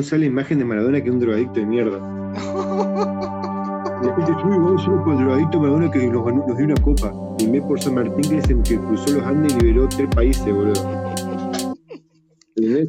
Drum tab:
HH |----------------|----------------|----------------|----------------|
BD |----------------|----------------|----------------|----------------|

HH |--x---x---x---x-|--x---x---x---x-|--x---x---x---x-|
BD |o---------------|o----------o----|o---------------|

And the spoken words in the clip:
usar la imagen de Maradona que es un drogadicto de mierda. La gente uy, vamos solo por el drogadicto Maradona que nos, nos dio una copa. Y me por San Martín que, se, que cruzó los Andes y liberó tres países, boludo. ¿Entendés?